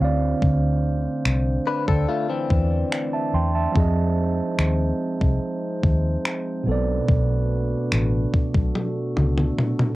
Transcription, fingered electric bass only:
0, 0, Header, 1, 2, 480
1, 0, Start_track
1, 0, Tempo, 833333
1, 243, Time_signature, 4, 2, 24, 8
1, 5731, End_track
2, 0, Start_track
2, 0, Title_t, "Fingered electric bass"
2, 0, Program_c, 0, 33
2, 5, Note_on_c, 0, 38, 87
2, 189, Note_off_c, 0, 38, 0
2, 244, Note_on_c, 0, 38, 99
2, 614, Note_off_c, 0, 38, 0
2, 723, Note_on_c, 0, 36, 94
2, 908, Note_off_c, 0, 36, 0
2, 1083, Note_on_c, 0, 38, 85
2, 1176, Note_off_c, 0, 38, 0
2, 1443, Note_on_c, 0, 40, 84
2, 1628, Note_off_c, 0, 40, 0
2, 1922, Note_on_c, 0, 40, 79
2, 2107, Note_off_c, 0, 40, 0
2, 2163, Note_on_c, 0, 41, 103
2, 2533, Note_off_c, 0, 41, 0
2, 2642, Note_on_c, 0, 39, 84
2, 2827, Note_off_c, 0, 39, 0
2, 3001, Note_on_c, 0, 36, 83
2, 3094, Note_off_c, 0, 36, 0
2, 3361, Note_on_c, 0, 39, 77
2, 3547, Note_off_c, 0, 39, 0
2, 3842, Note_on_c, 0, 35, 92
2, 4028, Note_off_c, 0, 35, 0
2, 4083, Note_on_c, 0, 35, 90
2, 4453, Note_off_c, 0, 35, 0
2, 4562, Note_on_c, 0, 33, 104
2, 4747, Note_off_c, 0, 33, 0
2, 4922, Note_on_c, 0, 35, 86
2, 5015, Note_off_c, 0, 35, 0
2, 5281, Note_on_c, 0, 37, 87
2, 5467, Note_off_c, 0, 37, 0
2, 5731, End_track
0, 0, End_of_file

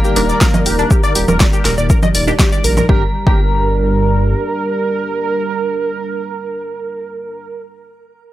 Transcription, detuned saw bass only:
0, 0, Header, 1, 2, 480
1, 0, Start_track
1, 0, Key_signature, -2, "minor"
1, 0, Tempo, 495868
1, 878, Time_signature, 4, 2, 24, 8
1, 8056, End_track
2, 0, Start_track
2, 0, Title_t, "Detuned saw bass"
2, 0, Program_c, 0, 39
2, 158, Note_on_c, 0, 27, 99
2, 315, Note_off_c, 0, 27, 0
2, 639, Note_on_c, 0, 27, 98
2, 795, Note_off_c, 0, 27, 0
2, 1118, Note_on_c, 0, 27, 93
2, 1197, Note_off_c, 0, 27, 0
2, 1243, Note_on_c, 0, 27, 99
2, 1394, Note_off_c, 0, 27, 0
2, 1599, Note_on_c, 0, 27, 108
2, 1678, Note_off_c, 0, 27, 0
2, 1722, Note_on_c, 0, 27, 90
2, 1874, Note_off_c, 0, 27, 0
2, 2078, Note_on_c, 0, 27, 93
2, 2235, Note_off_c, 0, 27, 0
2, 2558, Note_on_c, 0, 34, 92
2, 2715, Note_off_c, 0, 34, 0
2, 2798, Note_on_c, 0, 31, 100
2, 2935, Note_off_c, 0, 31, 0
2, 3163, Note_on_c, 0, 31, 96
2, 4200, Note_off_c, 0, 31, 0
2, 8056, End_track
0, 0, End_of_file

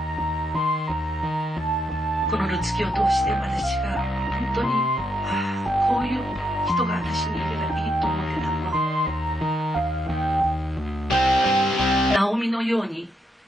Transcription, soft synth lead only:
0, 0, Header, 1, 2, 480
1, 0, Start_track
1, 0, Tempo, 681044
1, 629, Time_signature, 6, 3, 24, 8
1, 8570, End_track
2, 0, Start_track
2, 0, Title_t, "Soft synth lead"
2, 0, Program_c, 0, 80
2, 0, Note_on_c, 0, 82, 95
2, 388, Note_on_c, 0, 84, 94
2, 399, Note_off_c, 0, 82, 0
2, 616, Note_on_c, 0, 82, 90
2, 626, Note_off_c, 0, 84, 0
2, 1108, Note_on_c, 0, 81, 85
2, 1119, Note_off_c, 0, 82, 0
2, 1334, Note_off_c, 0, 81, 0
2, 1339, Note_on_c, 0, 81, 101
2, 1825, Note_on_c, 0, 82, 87
2, 1836, Note_off_c, 0, 81, 0
2, 2071, Note_on_c, 0, 79, 99
2, 2081, Note_off_c, 0, 82, 0
2, 2553, Note_off_c, 0, 79, 0
2, 2560, Note_on_c, 0, 77, 84
2, 2794, Note_on_c, 0, 82, 103
2, 2805, Note_off_c, 0, 77, 0
2, 3267, Note_on_c, 0, 84, 91
2, 3277, Note_off_c, 0, 82, 0
2, 3505, Note_on_c, 0, 82, 96
2, 3515, Note_off_c, 0, 84, 0
2, 3987, Note_on_c, 0, 79, 78
2, 3997, Note_off_c, 0, 82, 0
2, 4226, Note_on_c, 0, 82, 93
2, 4237, Note_off_c, 0, 79, 0
2, 4706, Note_on_c, 0, 84, 95
2, 4717, Note_off_c, 0, 82, 0
2, 4935, Note_off_c, 0, 84, 0
2, 4939, Note_on_c, 0, 82, 95
2, 5423, Note_on_c, 0, 79, 83
2, 5433, Note_off_c, 0, 82, 0
2, 5658, Note_off_c, 0, 79, 0
2, 5662, Note_on_c, 0, 82, 95
2, 6120, Note_off_c, 0, 82, 0
2, 6148, Note_on_c, 0, 84, 90
2, 6386, Note_on_c, 0, 82, 104
2, 6396, Note_off_c, 0, 84, 0
2, 6866, Note_on_c, 0, 77, 82
2, 6877, Note_off_c, 0, 82, 0
2, 7101, Note_on_c, 0, 79, 84
2, 7111, Note_off_c, 0, 77, 0
2, 7346, Note_off_c, 0, 79, 0
2, 7829, Note_on_c, 0, 79, 118
2, 8281, Note_off_c, 0, 79, 0
2, 8304, Note_on_c, 0, 79, 97
2, 8533, Note_on_c, 0, 75, 106
2, 8543, Note_off_c, 0, 79, 0
2, 8570, Note_off_c, 0, 75, 0
2, 8570, End_track
0, 0, End_of_file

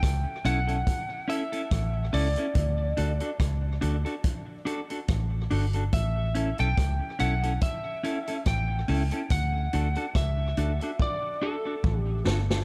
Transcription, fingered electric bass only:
0, 0, Header, 1, 2, 480
1, 0, Start_track
1, 0, Tempo, 843763
1, 1455, Time_signature, 4, 2, 24, 8
1, 7192, End_track
2, 0, Start_track
2, 0, Title_t, "Fingered electric bass"
2, 0, Program_c, 0, 33
2, 18, Note_on_c, 0, 37, 93
2, 136, Note_off_c, 0, 37, 0
2, 254, Note_on_c, 0, 35, 86
2, 466, Note_off_c, 0, 35, 0
2, 978, Note_on_c, 0, 33, 99
2, 1188, Note_off_c, 0, 33, 0
2, 1216, Note_on_c, 0, 37, 93
2, 1336, Note_off_c, 0, 37, 0
2, 1454, Note_on_c, 0, 38, 112
2, 1666, Note_off_c, 0, 38, 0
2, 1697, Note_on_c, 0, 38, 88
2, 1816, Note_off_c, 0, 38, 0
2, 1934, Note_on_c, 0, 37, 93
2, 2146, Note_off_c, 0, 37, 0
2, 2177, Note_on_c, 0, 38, 89
2, 2296, Note_off_c, 0, 38, 0
2, 2897, Note_on_c, 0, 33, 93
2, 3107, Note_off_c, 0, 33, 0
2, 3137, Note_on_c, 0, 31, 95
2, 3348, Note_off_c, 0, 31, 0
2, 3376, Note_on_c, 0, 33, 113
2, 3707, Note_off_c, 0, 33, 0
2, 3753, Note_on_c, 0, 35, 97
2, 3843, Note_off_c, 0, 35, 0
2, 3856, Note_on_c, 0, 37, 96
2, 3975, Note_off_c, 0, 37, 0
2, 4098, Note_on_c, 0, 35, 95
2, 4308, Note_off_c, 0, 35, 0
2, 4816, Note_on_c, 0, 33, 97
2, 5027, Note_off_c, 0, 33, 0
2, 5059, Note_on_c, 0, 37, 89
2, 5176, Note_off_c, 0, 37, 0
2, 5295, Note_on_c, 0, 38, 115
2, 5506, Note_off_c, 0, 38, 0
2, 5541, Note_on_c, 0, 38, 93
2, 5658, Note_off_c, 0, 38, 0
2, 5777, Note_on_c, 0, 37, 91
2, 5987, Note_off_c, 0, 37, 0
2, 6017, Note_on_c, 0, 38, 85
2, 6136, Note_off_c, 0, 38, 0
2, 6738, Note_on_c, 0, 33, 98
2, 6948, Note_off_c, 0, 33, 0
2, 6973, Note_on_c, 0, 31, 89
2, 7185, Note_off_c, 0, 31, 0
2, 7192, End_track
0, 0, End_of_file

